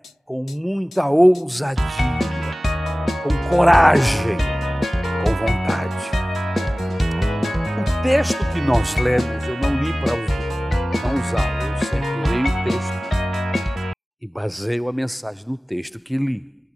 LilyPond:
<<
  \new Staff \with { instrumentName = "Clean electric guitar" } { \time 4/4 \key dis \phrygian \tempo 4 = 138 r1 | r8 fis''8 cis''4 dis''4 cis''8 ais'8~ | ais'8 b'8 cis''4 dis''4 cis''8 ais'8 | r8 fis''8 cis''4 dis''4 cis''8 ais'8~ |
ais'8 b'8 cis''4 dis''4 cis''8 b'8 | r8 fis''8 cis''4 dis''4 cis''8 ais'8~ | ais'8 b'8 cis''4 dis''4 cis''8 ais'8 | r8 fis''8 cis''4 dis''4 cis''8 ais'8 | }
  \new Staff \with { instrumentName = "Clean electric guitar" } { \time 4/4 \key dis \phrygian << { r1 | e'16 fis'8. b16 cis'16 e'16 fis'16 cis'4. eis'8~ | eis'8 ais8 b8 ais8 eis'8 b8 eis'8 eis'8 | e'4 ais8 cis'8 ais8 e'4. |
fis'4 gis8 dis'8 gis8 fis'8 dis'8 fis'8 | fis'4 cis'8 fis'8 cis'8 gis'8 fis'8 eis'8~ | eis'8 ais8 b8 ais8 eis'8 b8 eis'8 eis'8 | <fis ais cis' e'>4 ais8 cis'8 ais8 e'8 cis'8 e'8 | } \\ { r1 | dis8 ais2 e8 dis8 cis8 | eis2.~ eis8 cis8 | fis,8 fis2~ fis8 gis,8 fis,8 |
e,8 e2.~ e8 | dis8 ais2. cis8 | eis2.~ eis8 cis8 | fis,8 fis2.~ fis8 | } >> }
  \new Staff \with { instrumentName = "Picked electric bass" } { \clef bass \time 4/4 \key dis \phrygian r1 | dis,16 r16 dis,4. dis,4. cis,8~ | cis,8 eis,8. cis16 eis,8 cis,4~ cis,16 eis,8. | fis,16 r16 fis,4. fis,4. fis,8 |
e,8 gis,8. e16 gis,8 e,4~ e,16 e,8. | dis,16 r16 dis,4. dis,4. cis,8~ | cis,8 eis,8. cis16 eis,8 cis,4~ cis,16 cis8. | fis,16 r16 fis,4. fis,4. fis,8 | }
  \new DrumStaff \with { instrumentName = "Drums" } \drummode { \time 4/4 hh4 hh4 hh4 hh4 | <hh bd>8 <hh bd>8 <hh sn>16 sn16 hh8 <hh bd>8 hh8 <hh sn>8 <hh bd>16 sn16 | hh8 <hh bd>8 <hh sn>16 bd16 <hh sn>8 <hh bd>8 hh8 <hh sn>16 bd16 hh8 | <hh bd>8 <hh bd>8 <hh sn>8 hh16 sn16 <hh bd>8 hh8 <hh sn>16 bd16 hh16 sn16 |
<hh bd>8 <hh bd>8 <hh sn>16 bd16 hh8 <hh bd>8 hh8 <hh sn>16 bd16 hh8 | <hh bd>8 <hh bd>8 <hh sn>8 hh8 <hh bd>8 hh8 <hh sn>8 <hh bd sn>16 sn16 | hh8 <hh bd>8 <hh sn>16 <bd sn>16 hh16 sn16 <hh bd>8 hh8 <hh sn>16 bd16 hh8 | <hh bd>8 <hh bd>8 <hh sn>16 sn16 hh16 sn16 <hh bd>8 hh8 <hh sn>16 bd16 hh8 | }
>>